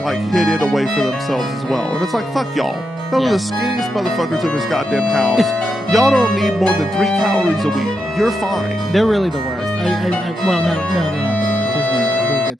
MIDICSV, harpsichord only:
0, 0, Header, 1, 2, 480
1, 0, Start_track
1, 0, Key_signature, 5, "minor"
1, 0, Tempo, 528169
1, 69, Time_signature, 3, 2, 24, 8
1, 8710, Tempo, 521286
1, 11395, End_track
2, 0, Start_track
2, 0, Title_t, "Harpsichord"
2, 0, Program_c, 0, 6
2, 60, Note_on_c, 0, 44, 52
2, 301, Note_on_c, 0, 56, 34
2, 308, Note_on_c, 0, 63, 38
2, 308, Note_on_c, 0, 71, 41
2, 504, Note_off_c, 0, 44, 0
2, 525, Note_off_c, 0, 56, 0
2, 536, Note_on_c, 0, 56, 56
2, 650, Note_off_c, 0, 63, 0
2, 650, Note_off_c, 0, 71, 0
2, 770, Note_off_c, 0, 56, 0
2, 781, Note_on_c, 0, 56, 42
2, 782, Note_on_c, 0, 63, 40
2, 785, Note_on_c, 0, 71, 46
2, 954, Note_off_c, 0, 56, 0
2, 955, Note_off_c, 0, 63, 0
2, 957, Note_off_c, 0, 71, 0
2, 1015, Note_on_c, 0, 49, 45
2, 1254, Note_on_c, 0, 56, 35
2, 1260, Note_on_c, 0, 68, 37
2, 1261, Note_on_c, 0, 64, 35
2, 1432, Note_off_c, 0, 56, 0
2, 1435, Note_off_c, 0, 68, 0
2, 1436, Note_off_c, 0, 64, 0
2, 1465, Note_off_c, 0, 49, 0
2, 1491, Note_on_c, 0, 51, 40
2, 1747, Note_on_c, 0, 63, 30
2, 1944, Note_off_c, 0, 51, 0
2, 1976, Note_on_c, 0, 49, 43
2, 2093, Note_off_c, 0, 63, 0
2, 2220, Note_on_c, 0, 63, 35
2, 2426, Note_off_c, 0, 49, 0
2, 2457, Note_on_c, 0, 52, 39
2, 2571, Note_off_c, 0, 63, 0
2, 2700, Note_on_c, 0, 63, 33
2, 2879, Note_off_c, 0, 63, 0
2, 2912, Note_off_c, 0, 52, 0
2, 2949, Note_on_c, 0, 44, 45
2, 3188, Note_on_c, 0, 56, 37
2, 3191, Note_on_c, 0, 63, 33
2, 3195, Note_on_c, 0, 71, 44
2, 3397, Note_off_c, 0, 44, 0
2, 3437, Note_on_c, 0, 47, 51
2, 3536, Note_off_c, 0, 56, 0
2, 3538, Note_off_c, 0, 63, 0
2, 3541, Note_off_c, 0, 71, 0
2, 3676, Note_on_c, 0, 56, 41
2, 3676, Note_on_c, 0, 63, 41
2, 3682, Note_on_c, 0, 71, 43
2, 3878, Note_off_c, 0, 47, 0
2, 3913, Note_on_c, 0, 46, 49
2, 4018, Note_off_c, 0, 63, 0
2, 4019, Note_off_c, 0, 56, 0
2, 4022, Note_off_c, 0, 71, 0
2, 4159, Note_on_c, 0, 56, 41
2, 4160, Note_on_c, 0, 63, 44
2, 4162, Note_on_c, 0, 71, 45
2, 4328, Note_off_c, 0, 56, 0
2, 4328, Note_off_c, 0, 63, 0
2, 4329, Note_off_c, 0, 71, 0
2, 4352, Note_off_c, 0, 46, 0
2, 4389, Note_on_c, 0, 44, 55
2, 4626, Note_on_c, 0, 56, 45
2, 4630, Note_on_c, 0, 61, 45
2, 4632, Note_on_c, 0, 73, 46
2, 4828, Note_off_c, 0, 44, 0
2, 4868, Note_on_c, 0, 46, 62
2, 4968, Note_off_c, 0, 56, 0
2, 4970, Note_off_c, 0, 61, 0
2, 4972, Note_off_c, 0, 73, 0
2, 5112, Note_on_c, 0, 56, 48
2, 5117, Note_on_c, 0, 61, 44
2, 5118, Note_on_c, 0, 73, 57
2, 5304, Note_off_c, 0, 46, 0
2, 5339, Note_on_c, 0, 44, 59
2, 5450, Note_off_c, 0, 56, 0
2, 5453, Note_off_c, 0, 61, 0
2, 5454, Note_off_c, 0, 73, 0
2, 5581, Note_on_c, 0, 56, 51
2, 5583, Note_on_c, 0, 61, 49
2, 5591, Note_on_c, 0, 73, 55
2, 5749, Note_off_c, 0, 56, 0
2, 5751, Note_off_c, 0, 61, 0
2, 5756, Note_off_c, 0, 73, 0
2, 5776, Note_off_c, 0, 44, 0
2, 5808, Note_on_c, 0, 43, 64
2, 6047, Note_on_c, 0, 58, 47
2, 6051, Note_on_c, 0, 63, 41
2, 6055, Note_on_c, 0, 73, 49
2, 6249, Note_off_c, 0, 43, 0
2, 6290, Note_on_c, 0, 55, 59
2, 6392, Note_off_c, 0, 58, 0
2, 6395, Note_off_c, 0, 63, 0
2, 6398, Note_off_c, 0, 73, 0
2, 6526, Note_on_c, 0, 58, 45
2, 6532, Note_on_c, 0, 63, 46
2, 6536, Note_on_c, 0, 73, 52
2, 6700, Note_off_c, 0, 58, 0
2, 6704, Note_off_c, 0, 63, 0
2, 6706, Note_off_c, 0, 73, 0
2, 6734, Note_off_c, 0, 55, 0
2, 6765, Note_on_c, 0, 44, 54
2, 7011, Note_on_c, 0, 56, 43
2, 7017, Note_on_c, 0, 71, 48
2, 7018, Note_on_c, 0, 63, 43
2, 7185, Note_off_c, 0, 56, 0
2, 7189, Note_off_c, 0, 63, 0
2, 7189, Note_off_c, 0, 71, 0
2, 7214, Note_off_c, 0, 44, 0
2, 7254, Note_on_c, 0, 39, 49
2, 7501, Note_on_c, 0, 56, 36
2, 7502, Note_on_c, 0, 63, 36
2, 7506, Note_on_c, 0, 71, 42
2, 7701, Note_off_c, 0, 39, 0
2, 7735, Note_on_c, 0, 44, 49
2, 7846, Note_off_c, 0, 56, 0
2, 7847, Note_off_c, 0, 63, 0
2, 7849, Note_off_c, 0, 71, 0
2, 7977, Note_on_c, 0, 56, 40
2, 7979, Note_on_c, 0, 63, 39
2, 7983, Note_on_c, 0, 71, 42
2, 8152, Note_off_c, 0, 56, 0
2, 8153, Note_off_c, 0, 63, 0
2, 8156, Note_off_c, 0, 71, 0
2, 8183, Note_off_c, 0, 44, 0
2, 8209, Note_on_c, 0, 39, 48
2, 8461, Note_on_c, 0, 63, 40
2, 8465, Note_on_c, 0, 70, 46
2, 8636, Note_off_c, 0, 63, 0
2, 8639, Note_off_c, 0, 70, 0
2, 8664, Note_off_c, 0, 39, 0
2, 8703, Note_on_c, 0, 44, 48
2, 8947, Note_on_c, 0, 56, 37
2, 8952, Note_on_c, 0, 63, 41
2, 8953, Note_on_c, 0, 71, 43
2, 9151, Note_off_c, 0, 44, 0
2, 9187, Note_on_c, 0, 46, 54
2, 9294, Note_off_c, 0, 56, 0
2, 9297, Note_off_c, 0, 63, 0
2, 9298, Note_off_c, 0, 71, 0
2, 9422, Note_on_c, 0, 56, 47
2, 9426, Note_on_c, 0, 63, 43
2, 9430, Note_on_c, 0, 71, 49
2, 9631, Note_off_c, 0, 46, 0
2, 9665, Note_on_c, 0, 42, 52
2, 9771, Note_off_c, 0, 56, 0
2, 9773, Note_off_c, 0, 63, 0
2, 9775, Note_off_c, 0, 71, 0
2, 9904, Note_on_c, 0, 56, 49
2, 9908, Note_on_c, 0, 63, 47
2, 9916, Note_on_c, 0, 71, 50
2, 10079, Note_off_c, 0, 56, 0
2, 10081, Note_off_c, 0, 63, 0
2, 10086, Note_off_c, 0, 71, 0
2, 10110, Note_off_c, 0, 42, 0
2, 10143, Note_on_c, 0, 44, 58
2, 10390, Note_on_c, 0, 61, 47
2, 10393, Note_on_c, 0, 56, 46
2, 10397, Note_on_c, 0, 68, 47
2, 10588, Note_off_c, 0, 44, 0
2, 10620, Note_on_c, 0, 47, 63
2, 10735, Note_off_c, 0, 61, 0
2, 10737, Note_off_c, 0, 56, 0
2, 10740, Note_off_c, 0, 68, 0
2, 10872, Note_on_c, 0, 56, 51
2, 10874, Note_on_c, 0, 61, 54
2, 10875, Note_on_c, 0, 68, 54
2, 11068, Note_off_c, 0, 47, 0
2, 11106, Note_on_c, 0, 46, 59
2, 11216, Note_off_c, 0, 56, 0
2, 11217, Note_off_c, 0, 61, 0
2, 11217, Note_off_c, 0, 68, 0
2, 11343, Note_on_c, 0, 56, 55
2, 11350, Note_on_c, 0, 61, 56
2, 11352, Note_on_c, 0, 68, 56
2, 11395, Note_off_c, 0, 46, 0
2, 11395, Note_off_c, 0, 56, 0
2, 11395, Note_off_c, 0, 61, 0
2, 11395, Note_off_c, 0, 68, 0
2, 11395, End_track
0, 0, End_of_file